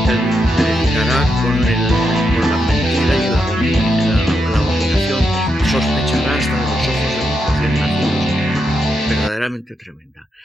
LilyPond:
<<
  \new Staff \with { instrumentName = "Transistor combo organ" } { \time 7/8 \key d \mixolydian \tempo 4 = 113 a'16 g'8 fis'16 e'16 g'16 a'8 r4. | b'16 c''16 b'8 a'16 g'16 a'16 g'16 fis'8 fis'16 e'8 r16 | r2. r8 | <a' d'' fis'' c'''>2.~ <a' d'' fis'' c'''>8~ |
<a' d'' fis'' c'''>2.~ <a' d'' fis'' c'''>8 | }
  \new Staff \with { instrumentName = "Transistor combo organ" } { \time 7/8 \key d \mixolydian <e a b>4. r2 | <e a b>4. r8 <e a b>8 r4 | <e a b>8 r4 <e a b>8 r4. | r2. r8 |
r2. r8 | }
  \new Staff \with { instrumentName = "Distorted electric guitar" } { \clef bass \time 7/8 \key d \mixolydian a,8. e8. d8. b,8. a,8 | a,8. e8. d16 e8 g8 fis8 e16 | a,8. e8. d16 e8 g8 fis8 e16 | d,8 fis'8 c'8 fis'8 c'8 a8 fis'8 |
d,8 fis'8 c'8 fis'8 c'8 a8 fis'8 | }
  \new Staff \with { instrumentName = "Fingered electric bass" } { \clef bass \time 7/8 \key d \mixolydian a,,8. e,8. d,8. b,,8. a,,8 | a,,8. e,8. d,16 e,8 g,8 fis,8 e,16 | a,,8. e,8. d,16 e,8 g,8 fis,8 e,16 | d,8. d,8. d,8. c,8 r16 d,16 r16 |
d,8. fis,8. fis,8 r16 d,8 r16 d,8 | }
  \new DrumStaff \with { instrumentName = "Drums" } \drummode { \time 7/8 <hh bd>8 hh16 bd16 <hh sn>8 <hh bd>8 hh16 bd16 hh8 <hh bd sn>8 | <cymc bd>8 hh16 bd16 <hh sn>8 <hh bd>8 hh16 bd16 hh16 bd16 hh8 | <hh bd>8 hh16 bd16 <hh sn>8 <hh bd>8 hh16 bd16 hh16 bd16 hh8 | <cymc bd>8 hh8 <hh sn>8 hh8 hh8 hh8 hh8 |
<hh bd>8 hh8 <hh sn>8 hh8 hh8 <hh sn>8 hh8 | }
>>